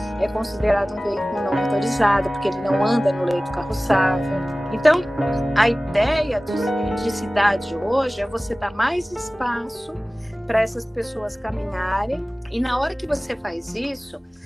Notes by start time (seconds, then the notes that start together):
Already playing: G#3 D#4 A#4 B4 F#5 G#5
0.97 D#5 B5
1.17 C#5 A#5
1.35 B4 G#5
1.52 C#3 C#4 B4 D#5
1.57 F#5
2.70 C#3 C#4 B4 D#5
2.74 G5
2.80 G#5
3.90 C#3 C#4 B4 D#5
3.94 F5
5.18 C#3 C#4 B4 D#5 F5
6.48 G#3
6.53 D#4
6.58 A#4
6.62 B4
6.67 F#5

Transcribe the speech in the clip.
é considerado um veículo não motorizado, porque ele não anda no leito carroçável. Então, a ideia de, de cidade hoje é você dar mais espaço para essas pessoas caminharem, e na hora que você faz isso,